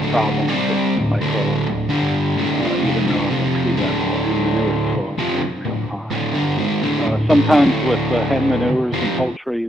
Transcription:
X:1
M:4/4
L:1/8
Q:1/4=128
K:Dm
V:1 name="Overdriven electric guitar" clef=bass
[D,,A,,D,]2 [C,G,C]2 [D,,A,,] [D,,A,,D,]2 [D,,A,,] | [G,,D,G,]2 [D,,A,,D,] [F,,C,F,] [F,,C,F,] [D,,A,,D,] [F,,C,F,]2 | [D,,A,,D,]4- [D,,A,,D,] z [F,,C,F,] z | [D,,A,,] z [D,,A,,D,] [G,,D,G,] [^G,,_E,^G,] [D,,A,,D,] [D,,A,,] [A,,=E,A,] |
[D,,A,,D,]4- [D,,A,,D,] z [F,,C,F,] z |]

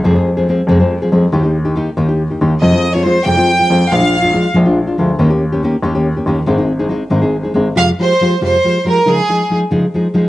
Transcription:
X:1
M:6/8
L:1/16
Q:3/8=93
K:Ab
V:1 name="Violin section"
z12 | z12 | e3 d c2 g6 | f6 z6 |
z12 | z12 | [K:Fm] f2 c4 c4 B2 | A4 z8 |]
V:2 name="Nylon-string guitar"
[F,,C,F,A,CA] [F,A,CA] z [F,A,CA] [F,A,CA] z [F,,C,F,A,CA] [F,A,CA] z [F,A,CA] [F,A,CA] z | [E,B,EG] [B,EG] z [B,EG] [E,B,EG] z [E,B,EG] [B,EG] z [B,EG] [E,B,EG] z | [F,,C,F,A,CF] [F,A,CF] z [F,A,CF] [F,A,CF] z [F,,C,F,A,CF] [F,A,CF] z [F,A,CF] [F,A,CF] z | [B,,F,A,=DF] [A,DF] z [A,DF] [F,A,DF] z [B,,F,A,DF] [A,DF] z [A,DF] [F,A,DF] z |
[E,B,DG] [B,DG] z [B,DG] [E,B,DG] z [E,B,DG] [B,DG] z [B,DG] [E,B,DG] z | [A,,E,A,CEA] [A,CEA] z [A,CEA] [A,CEA] z [A,,E,A,CEA] [A,CEA] z [A,CEA] [A,CEA] z | [K:Fm] [F,,C,F,A,FG] z [F,A,FG] z [F,A,FG] z [F,,C,F,A,FG] z [F,A,FG] z [F,A,FG] z | [D,F,A,EA] z [F,A,EA] z [F,A,EA] z [D,F,A,EA] z [F,A,EA] z [F,A,EA] z |]
V:3 name="Grand piano" clef=bass
F,,6 F,,4 F,,2 | E,,6 E,,4 E,,2 | F,,6 F,,4 F,,2 | B,,,6 B,,,4 =D,,2 |
E,,6 E,,4 E,,2 | A,,,6 A,,,4 A,,,2 | [K:Fm] z12 | z12 |]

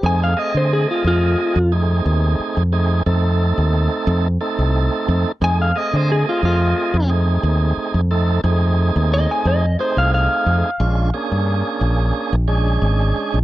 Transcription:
X:1
M:4/4
L:1/16
Q:1/4=89
K:Fmix
V:1 name="Clean electric guitar"
^g f e c ^G F F4 z6 | z16 | ^g f e c ^G F F4 z6 | z6 e ^g e2 c f f4- |
f8 z8 |]
V:2 name="Tonewheel organ"
[A,CE^G]2 [A,CGe]8 [A,CEG]6 | [A,CE^G]2 [A,CEA]8 [A,CEA]6 | [A,CE^G]2 [A,CGe]8 [A,CEG]6 | [A,CEA]2 [A,CE^G]8 [A,CEG]6 |
[_A,^CDF]2 [B,CD_A]8 [A,CDA]6 |]
V:3 name="Fingered electric bass" clef=bass
F,,2 z D,2 z F,,2 z F,,3 E,,2 z F,,- | F,,2 F,,3 E,,2 z F,,2 z C,,2 z F,, z | F,,2 z D,2 z F,,2 z F,,3 E,,2 z F,,- | F,,2 F,,3 E,,2 z F,,2 z C,,2 z F,, z |
B,,,2 z G,,2 z B,,,2 z B,,,3 _A,,,2 z B,,, |]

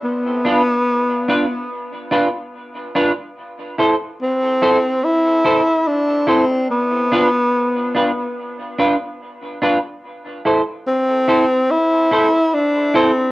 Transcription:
X:1
M:4/4
L:1/8
Q:1/4=72
K:Am
V:1 name="Clean electric guitar"
z [DFB] z [DFB] z [DFB] z [DFB] | z [EAc] z [EAc] z [EAc] z [EAc] | z [DFB] z [DFB] z [DFB] z [DFB] | z [EAc] z [EAc] z [EAc] z [EAc] |]
V:2 name="Tenor saxophone"
B,4 z4 | z2 C2 E2 D C | B,4 z4 | z2 C2 E2 D C |]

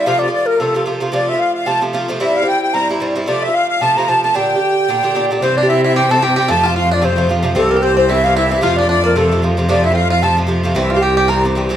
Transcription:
X:1
M:4/4
L:1/16
Q:"Swing" 1/4=224
K:F
V:1 name="Accordion"
f2 d2 d2 B2 A4 z4 | d2 e2 f2 f2 a2 z6 | e2 f2 g2 g2 b2 z6 | d2 e2 f2 f2 a2 b2 a2 a2 |
g12- g2 z3/2 d/2 | c2 d2 e2 e2 g2 a2 g2 g2 | a4 f2 d2 c4 z4 | A4 c2 c2 e2 f2 e4 |
f2 d2 d4 A4 z4 | d2 e3/2 g/2 f2 f2 a2 z6 | e2 f2 g2 g2 b2 z6 |]
V:2 name="Flute"
f2 d2 d2 B2 A4 z4 | d2 e2 f2 f2 a2 z6 | e2 f2 g2 g2 b2 z6 | d2 e2 f2 f2 a2 b2 a2 a2 |
g12- g2 z2 | c2 d2 e2 e2 g2 a2 g2 g2 | a2 f2 f2 d2 c4 z4 | A2 B2 c2 c2 e2 f2 e2 e2 |
f2 d2 d2 B2 A4 z4 | d2 e2 f2 f2 a2 z6 | e3/2 e/2 f2 g2 g2 b2 z6 |]
V:3 name="Five-string banjo"
z16 | z16 | z16 | z16 |
z16 | C2 D2 E2 E2 G2 A2 G2 G2 | A2 F2 F2 D2 C4 z4 | A,2 B,2 C2 C2 E4 E2 E2 |
F2 D2 D2 B,2 A,4 z4 | D2 E2 F2 F2 A2 z6 | E2 F2 G2 G2 B2 z6 |]
V:4 name="Bouzouki"
[C,F,A,F]3 [F,A,F]4- [F,A,F] [C,F,A,F]2 [C,F,A,F]2 [C,F,A,F]2 [C,F,A,F]2 | [C,F,A,F]3 [F,A,F]4- [F,A,F] [C,F,A,F]2 [C,F,A,F]2 [C,F,A,F]2 [C,F,A,F]2 | [G,,G,CE]3 [G,CE]4- [G,CE] [G,,G,CE]2 [G,,G,CE]2 [G,,G,CE]2 [G,,G,CE]2 | [C,F,A,F]3 [F,A,F]4- [F,A,F] [C,F,A,F]2 [C,F,A,F]2 [C,F,A,F]2 [C,F,A,F]2 |
[B,,D,DG]3 [D,DG]4- [D,DG] [B,,D,DG]2 [B,,D,DG]2 [B,,D,DG]2 [B,,D,DG]2 | [G,,E,CG]3 [E,CG]4- [E,CG] [G,,E,CG]2 [G,,E,CG]2 [G,,E,CG]2 [G,,E,CG]2 | [C,F,A,F]3 [F,A,F]4- [F,A,F] [C,F,A,F]2 [C,F,A,F]2 [C,F,A,F]2 [C,F,A,F]2 | [G,,E,CG]3 [E,CG]4- [E,CG] [G,,E,CG]2 [G,,E,CG]2 [G,,E,CG]2 [G,,E,CG]2 |
[C,F,A,F]3 [F,A,F]4- [F,A,F] [C,F,A,F]2 [C,F,A,F]2 [C,F,A,F]2 [C,F,A,F]2 | [C,F,A,F]3 [F,A,F]4- [F,A,F] [C,F,A,F]2 [C,F,A,F]2 [C,F,A,F]2 [C,F,A,F]2 | [G,,E,CG]3 [E,CG]4- [E,CG] [G,,E,CG]2 [G,,E,CG]2 [G,,E,CG]2 [G,,E,CG]2 |]
V:5 name="Cello" clef=bass
z16 | z16 | z16 | z16 |
z16 | C,16 | F,,16 | C,,16 |
F,,16- | F,,16 | C,,16 |]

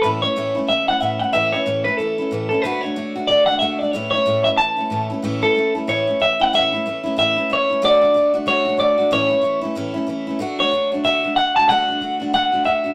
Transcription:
X:1
M:4/4
L:1/8
Q:"Swing" 1/4=186
K:A
V:1 name="Clean electric guitar"
B c2 z e f e f | e c2 B A3 A | B c2 z d f e d | c c2 e a3 z |
z A2 z c2 e f | e4 e2 c2 | d3 z c2 d2 | c3 z4 z |
z c2 z e2 f a | f4 f2 e2 |]
V:2 name="Steel-string acoustic guitar"
[A,,E,A,CE] [A,CE] [A,,E,A,CE] [A,CE] [E,A,CE] [A,CE] [A,,E,A,CE] [A,CE] | [A,,E,A,CE] [A,CE] [A,,E,A,CE] [A,CE] [E,A,CE] [A,CE] [A,,E,A,CE] [A,CE] | [D,A,DF] [A,DF] [D,A,DF] [A,DF] [D,A,DF] [A,DF] [D,A,DF] [A,DF] | [A,,E,A,CE] [A,CE] [A,,E,A,CE] [A,CE] [E,A,CE] [A,CE] [A,,E,A,CE] [A,CE] |
[A,,E,A,CE] [A,CE] [E,A,CE] [A,CE] [A,,E,A,CE] [A,CE] [E,A,CE] [A,CE] | [A,,E,A,CE] [A,CE] [E,A,CE] [A,CE] [A,,E,A,CE] [A,CE] [E,A,CE] [A,CE] | [D,A,DF] [A,DF] [D,A,DF] [A,DF] [D,A,DF] [A,DF] [D,A,DF] [A,DF] | [A,,E,A,CE] [A,CE] [E,A,CE] [A,CE] [A,,E,A,CE] [A,CE] [E,A,CE] [A,CE] |
[D,A,DF] [A,DF] [D,A,DF] [A,DF] [D,A,DF] [A,DF] [D,A,DF] [A,DF] | [D,A,DF] [A,DF] [D,A,DF] [A,DF] [D,A,DF] [A,DF] [D,A,DF] [A,DF] |]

